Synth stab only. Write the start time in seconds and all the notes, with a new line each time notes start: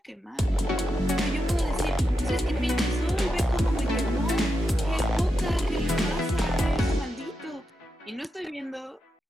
0.69 F#3 C#4 F#4
1.09 F#3 C#4 F#4
2.29 B3 F#4 B4
2.69 B3 F#4 B4
3.89 A3 E4 A4
4.29 A3 E4 A4
5.89 E3 B3 E4
6.19 E3 B3 E4
6.59 E3 B3 E4
6.79 F#3 C#4 F#4